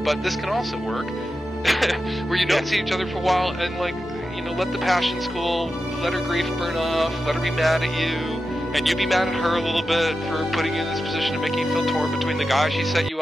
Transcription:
Already playing: D2 A2 A3 D4 F4 G#4 A4 B4 A5
0.05 A4
0.23 B4
0.40 A4
0.59 E4 F4
0.76 A4
0.95 B3 D4 G#4 B4 B5
1.13 A4
1.32 D2 A3 D4 A4 A5
1.51 F4
1.69 G#4
1.87 A4
2.04 F3 A3 F4
2.23 A4
2.40 B3 E4 G#4 E5
2.58 A4
2.74 A2 F3 A3 D4 F4 A4 F5
2.94 A4
3.10 A3 B4
3.29 A4
3.46 B3 F4
3.65 A4
3.84 A3 G#4
4.04 A4
4.22 B1 B2 G#3 B3 D4 E4 B4 B5
4.41 B4
4.59 D4 C#5
4.77 B4
4.94 F#3 D4 F#4
5.11 B4
5.30 F#4 A4
5.48 B4
5.66 F#2 F#3 D4 B4 D5 D6
5.83 B4
6.01 C#5
6.19 B4
6.36 G#3 F#4
6.55 B4
6.69 A3 E4 A4 E5 E6
6.89 B4
7.05 B1 B3 D4 F#4 B4 D5 D6
7.24 F#4
7.42 G#4
7.59 B4
7.76 B3 F#4
7.96 B4
8.11 A3 A4 A5
8.31 B4
8.47 F#2 B3 D4 B4 B5
8.66 B4
8.81 D4 C#5
9.01 B4
9.17 G#1 G#2 F#4 C#5
9.36 B4
9.52 B3 A4
9.71 B4
9.86 G1 G2 G3 B3 E4 G4 B4 G5
10.04 B4
10.22 C#5
10.39 B4
10.58 D4 G4
10.76 B4
10.93 C#4 A4
11.11 B4
11.28 D3 B3 D4 E4 B4 B5
11.48 B4
11.66 D4 C#5
11.84 B4
12.02 C#4 G4
12.21 B4
12.37 B3 C#4 A4 C#5 C#6
12.56 B4
12.73 G2 B3 D4 E4 B4 B5
12.92 G4

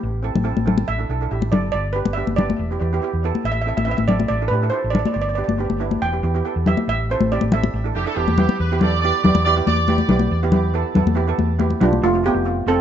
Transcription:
Already playing: G4
0.03 A1
0.23 C4 E4 A4
0.35 A1, high conga, low conga
0.44 C4 E4 A4
0.57 A1, high conga
0.66 C4 E4 A4, low conga
0.78 high conga
0.88 A1 E5
0.99 D4 E4 A4
1.09 B1 D4 E4 A4
1.21 D4 E4 A4
1.31 A1 D4 E4 G4
1.42 high conga
1.52 G1 D4 E4 A4 D5, low conga
1.72 G1 D5
1.93 B3 D4 G4 B4
2.05 G1, high conga
2.13 B3 E5
2.17 D4 G4
2.27 G1, high conga
2.36 B3 D4 G4 D5, low conga
2.50 high conga
2.59 E1
2.71 B3 E4 G4
2.80 E2 B3 E4 G4
2.93 B3 E4 G4
3.02 B3 E4 G4
3.13 E2
3.24 B3 E4 A4
3.35 high conga
3.44 A1 E5
3.52 E5
3.61 E5
3.66 C4 E4 A4 E5
3.77 A1 E5, high conga
3.85 C4 E4 B4 E5
3.91 E5
3.97 A1 E5, high conga
4.08 C4 E4 A4 D5, low conga
4.20 high conga
4.28 A1 D5
4.42 D4 E4 A4
4.48 A2 B4
4.52 D4 E4 G4
4.62 D4 E4 A4
4.70 D4 E4 A4 C5
4.84 A1
4.90 D4 E4 D5
4.95 A4, low conga
4.99 D5
5.05 D5, high conga
5.14 G1 D5
5.22 D5
5.29 D5
5.35 B3 D4 G4 D5
5.44 G1 D5
5.49 high conga
5.58 B3 D4 G4
5.70 G1, high conga
5.80 B3 D4 E4
5.91 high conga
6.02 E1 G5
6.12 B3 E4 G4
6.23 E2 B3 E4 G4
6.34 B3 E4 G4
6.45 B3 E4 A4
6.56 E2
6.66 B3 E4 G4 E5, low conga
6.77 high conga
6.88 A1 E5
7.10 C4 E4 A4 C5
7.20 A1, high conga
7.32 C4 E4 G4 D5
7.41 A1, high conga
7.52 C4 E4 A4 E5, low conga
7.64 high conga
7.74 A1
7.84 D4 E4 A4
7.94 F1 D4 E4 G4 A4
8.05 D4 E4 A4
8.15 E1 B3 E4 G4
8.28 E2, high conga
8.38 B3 E4 G4, low conga
8.49 high conga
8.59 E2 B4
8.71 B3 E4 G4
8.79 B3 E4 A4 D5, low conga
9.01 B3 E4 D5
9.05 G4
9.22 E2 B3 E4 G4 D5, low conga
9.35 E2, high conga
9.44 B3 E4 G4 D5
9.56 B3 E4 G4
9.66 E2 D5, high conga
9.88 B3 E4 G4, high conga
9.98 high conga
10.09 B1 B3 E4 G4, low conga
10.19 high conga
10.31 E2
10.43 B3 E4 G4
10.52 B3 E4 G4, low conga
10.74 B3 E4 A4
10.95 E2 B3 E4 A4, low conga
11.06 E2, high conga
11.15 B3 E4 G4
11.27 B3 E4 A4
11.38 E2, high conga
11.59 B3 E4 G4, high conga
11.70 high conga
11.81 B1 B3 D4 E4 F4 G4, low conga
11.93 high conga
12.02 F1 A3 F4
12.13 A3 C4 F4
12.23 A3 B3 C4 F4 G4
12.34 F1
12.45 A3 C4 F4
12.66 F1 A3 C4 F4 A4

